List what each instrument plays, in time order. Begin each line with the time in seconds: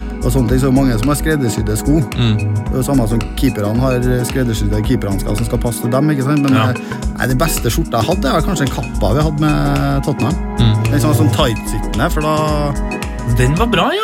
Already playing: analog synth pad D#4 F#4 G#4 B4 G#5, synth texture F#5
0.10 kalimba A#3
0.21 sub bass G#1, darbuka ka, shaker
0.37 kalimba D#3, darbuka tek, shaker
0.48 sub bass G#1, kalimba G#3, kick, darbuka ka, shaker
0.75 sub bass D#1, kalimba D#4, darbuka tek, darbuka dum, shaker
0.91 felt piano F#3 B3 D#4 G#4, shaker
1.03 kalimba D#4, finger snap, kick, shaker
1.19 sub bass G#1, kalimba A#3
1.31 shaker
1.45 kalimba D#3, felt piano F#3 D#4, shaker
1.49 felt piano G#4
1.58 kalimba G#3, kick, shaker
1.85 sub bass G#1, kalimba B3, darbuka ka, darbuka tek, shaker
2.01 darbuka tek, shaker
2.12 kalimba C#4, finger snap, kick, darbuka ka, shaker
2.29 kalimba A#3
2.39 sub bass G#2, darbuka ka, claves, shaker
2.56 kalimba D#3, darbuka dum, shaker
2.66 sub bass G#1, kalimba G#3, kick, darbuka ka, shaker
2.93 sub bass D#1, kalimba D#4, darbuka tek, darbuka dum, shaker
3.09 felt piano F#3 B3 D#4 G#4, darbuka ka, shaker
3.21 kalimba D#4, finger snap, kick, shaker
3.37 sub bass G#1, kalimba A#3
3.48 claves, shaker
3.64 kalimba D#3, felt piano F#3 D#4 G#4, shaker
3.75 kalimba G#3, kick, shaker
3.91 darbuka ka, claves
4.02 sub bass F#1, kalimba B3, shaker
4.18 felt piano F#3 B3 D#4 G#4, shaker
4.30 kalimba C#4, finger snap, kick, shaker
4.46 kalimba A#3
4.57 sub bass G#1, darbuka ka, shaker
4.73 kalimba D#3, darbuka tek, shaker
4.84 sub bass G#1, kalimba G#3, kick, darbuka ka, shaker
5.11 sub bass D#1, kalimba D#4, darbuka tek, darbuka dum, shaker
5.28 felt piano F#3 B3 D#4 G#4, darbuka ka, shaker
5.38 kalimba D#4, finger snap, kick, shaker
5.55 sub bass G#1, kalimba A#3
5.66 shaker
5.81 kalimba D#3, felt piano F#3 D#4 G#4, shaker
5.94 kalimba G#3, shaker
6.21 kalimba B3, darbuka ka, darbuka tek, shaker
6.37 finger snap, darbuka tek, claves, shaker
6.48 kalimba C#4, finger snap, cross-stick, darbuka ka, shaker
6.64 kalimba A#3, cross-stick
6.75 cross-stick, darbuka ka, darbuka tek, claves, shaker
6.91 kalimba D#3, cross-stick, darbuka dum, shaker
7.02 sub bass G#1, kalimba G#3, analog synth pad D#4, synth texture F5, kick, open hi-hat, darbuka ka, shaker
7.18 open hi-hat
7.24 analog synth pad F#4
7.29 sub bass D#1, kalimba D#4, darbuka tek, shaker
7.45 felt piano F#3 B3 D#4 G#4, darbuka ka, claves, shaker
7.56 kalimba D#4, finger snap, kick, open hi-hat, shaker
7.73 sub bass G#1, kalimba A#3
7.83 analog synth pad B5, shaker
7.99 kalimba D#3, felt piano F#3 D#4 G#4, analog synth pad G#4, open hi-hat, darbuka dum, shaker
8.11 kalimba G#3, kick, open hi-hat, claves, shaker
8.29 darbuka ka
8.39 sub bass F#1, kalimba B3, shaker
8.45 analog synth pad G#5
8.55 felt piano F#3 B3 D#4 G#4, shaker
8.66 kalimba C#4, finger snap, kick, open hi-hat, shaker
8.82 kalimba A#3, open hi-hat, darbuka dum, claves
8.94 sub bass G#1, darbuka ka, shaker
9.09 kalimba D#3, darbuka tek, shaker
9.20 sub bass G#1, kalimba G#3, kick, open hi-hat, darbuka ka, shaker
9.37 open hi-hat, darbuka dum
9.48 sub bass D#1, kalimba D#4, darbuka tek, claves, shaker
9.64 felt piano F#3 B3 D#4 G#4, shaker
9.75 kalimba D#4, finger snap, kick, open hi-hat, shaker
9.92 sub bass G#1, kalimba A#3
10.04 shaker
10.17 kalimba D#3, felt piano F#3 D#4, open hi-hat, darbuka dum, claves, shaker
10.21 felt piano G#4
10.30 kalimba G#3, kick, open hi-hat, shaker
10.57 sub bass G#1, kalimba B3, darbuka ka, darbuka tek, shaker
10.74 darbuka tek, shaker
10.84 kalimba C#4, finger snap, kick, open hi-hat, darbuka ka, claves, shaker
11.01 kalimba A#3, open hi-hat
11.11 sub bass G#2, felt piano F#3 B3 D#4 G#4, darbuka ka, shaker
11.27 kalimba D#3, shaker
11.38 sub bass G#1, kalimba G#3, synth texture D#5, kick, open hi-hat, darbuka ka, shaker
11.56 open hi-hat, claves
11.66 sub bass D#1, kalimba D#4, darbuka tek, shaker
11.81 felt piano F#3 B3 D#4 G#4, darbuka ka, shaker
11.93 kalimba D#4, finger snap, kick, open hi-hat, shaker
12.09 sub bass G#1, kalimba A#3
12.21 claves, shaker
12.36 kalimba D#3, felt piano F#3 D#4 G#4, open hi-hat, darbuka dum, shaker
12.47 kalimba G#3, kick, open hi-hat, shaker
12.65 darbuka ka
12.75 sub bass F#1, kalimba B3, shaker
12.91 felt piano F#3 B3 D#4 G#4, claves, shaker
13.03 kalimba C#4, finger snap, kick, open hi-hat, shaker
13.18 kalimba A#3, open hi-hat, darbuka dum
13.30 sub bass G#1, darbuka ka, shaker
13.45 kalimba D#3, darbuka tek, shaker
13.56 sub bass G#1, kalimba G#3, kick, open hi-hat, darbuka ka, claves, shaker
13.72 open hi-hat, darbuka dum